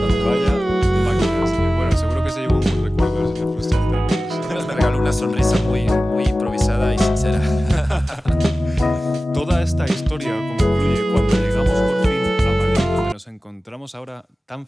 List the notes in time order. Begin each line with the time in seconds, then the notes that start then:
Already playing: G#1 F#3 A3 E4 G#4 A4 B4 C#5
0.09 F#3 A3 E4 G#4, kick, closed hi-hat
0.14 B4
0.46 F#4, kick, closed hi-hat
0.69 muted fingered electric bass stroke
0.83 F#1, kick, closed hi-hat
1.17 F3 E4 G4, closed hi-hat
1.21 F1 E4 A4, snare
1.42 G1
1.53 closed hi-hat
1.58 F1
1.91 E1 D#4, kick, closed hi-hat
2.10 closed hi-hat
2.28 closed hi-hat
2.46 E3 D#4 F#4, kick
2.51 F#1 G#4
2.62 snare, closed hi-hat
2.98 E3 D#4 F#4, kick, open hi-hat
3.03 B4
3.35 closed hi-hat
3.58 muted fingered electric bass stroke
3.72 G#1 D#4 B4, kick, closed hi-hat
3.93 B3 G#4
4.09 F#4, snare, closed hi-hat
4.30 G#3 E4
4.42 closed hi-hat
4.79 G#1 G#3 D#4 F#4, kick, closed hi-hat
4.83 B4
5.18 closed hi-hat
5.36 A1 G#3 D#4 F#4, kick
5.41 C#5
5.51 snare, closed hi-hat
5.87 G#3 D#4 F#4, kick, closed hi-hat
5.92 C#5
6.24 F#5, kick, closed hi-hat
6.47 B4 G#5, muted fingered electric bass stroke
6.61 G#1, kick, closed hi-hat
6.82 F#4 D#5
6.96 G#1 G#3 F#4 C5, closed hi-hat
7.00 E5, snare
7.19 C2
7.32 D2, closed hi-hat
7.70 C#2, kick, closed hi-hat
8.07 closed hi-hat
8.25 C#3 B3 E4, kick
8.29 D#2 D#5
8.40 snare, closed hi-hat
8.77 C#3 B3 E4, kick, closed hi-hat
8.82 D#5
9.14 closed hi-hat
9.37 muted fingered electric bass stroke
9.51 E2, kick, closed hi-hat
9.87 snare, closed hi-hat
10.06 kick
10.21 E4, closed hi-hat
10.58 F#1 F#3 A3 E4 G#4, kick, closed hi-hat, shaker
10.63 B4
10.80 shaker
10.95 closed hi-hat, shaker
11.14 G#1 F#3 E4 G#4 A4, kick, shaker
11.18 B4
11.29 B4, finger snap, snare, closed hi-hat, shaker
11.51 shaker
11.66 F#3 E4 A4 G#5, kick, open hi-hat, shaker
11.71 C#5
11.88 shaker
12.02 A4, kick, closed hi-hat, shaker
12.24 muted fingered electric bass stroke, shaker
12.39 F#1, kick, closed hi-hat, shaker
12.60 shaker
12.75 F1 F3 F4 G4 E5, finger snap, snare, closed hi-hat, shaker
12.80 A4
12.96 G1, shaker